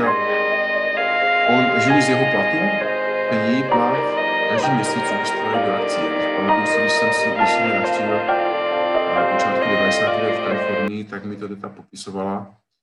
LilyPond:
<<
  \new Staff \with { instrumentName = "Felt piano" } { \time 4/4 \key aes \lydian \tempo 4 = 66 << { c'''2 aes''2 | bes''4 g''4 f''4 bes''4 | a''4 g''8 f''16 ees''16 f''2 | } \\ { aes,16 aes'16 ees''16 d''16 ees''16 aes'16 ees''16 g'16 ees16 aes'16 ees''16 d''16 ees''16 aes'16 ees''16 g'16 | g,16 bes'16 ees''16 d''16 ees''16 bes'16 ees''16 g'16 g,16 bes'16 ees'16 d''16 ees''16 bes'16 ees''16 g'16 | f,16 c''16 f''16 ees''16 f''16 c''8 a'16 c16 c''16 f''16 ees''16 f''16 c''16 f''16 a'16 | } >> }
  \new Staff \with { instrumentName = "Violin" } { \time 4/4 \key aes \lydian ees''4 f''4 ees''4 c''4 | d''8 ees''8 bes'4 d''4 ees''4 | f''8 c''8 d''4 c''8 ees''8 d''8 c''8 | }
  \new Staff \with { instrumentName = "Marimba" } { \time 4/4 \key aes \lydian aes'16 g''16 g''16 ees''16 aes'16 c''16 g''16 ees''16 aes'16 g''16 ees''16 c''16 aes'16 ees''16 ees''16 ees''16 | ees'16 d''16 d''16 bes'16 ees'16 g'16 d''16 bes'16 ees'16 d''16 bes'16 g'16 ees'16 bes'16 bes'16 bes'16 | f'16 f''16 f''16 c''16 f'16 a'16 f''16 c''16 f'16 f''16 c''16 a'16 f'16 c''16 c''16 c''16 | }
  \new Staff \with { instrumentName = "Cello" } { \clef bass \time 4/4 \key aes \lydian g8 aes8 aes2. | g8 f8 ees4 d8 ees8 f8 g8 | a4 c'2 a4 | }
  \new Staff \with { instrumentName = "Double bass" } { \clef bass \time 4/4 \key aes \lydian aes,,1 | g,,1 | f,,1 | }
>>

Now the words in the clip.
a on žili z jeho platu a ten její plat každý měsíc investovali do akcí. A když pamatuju si, když jsem, si, když jsem je navštívil na počátku 90. let v Kalifornii, tak mi to deta popisovala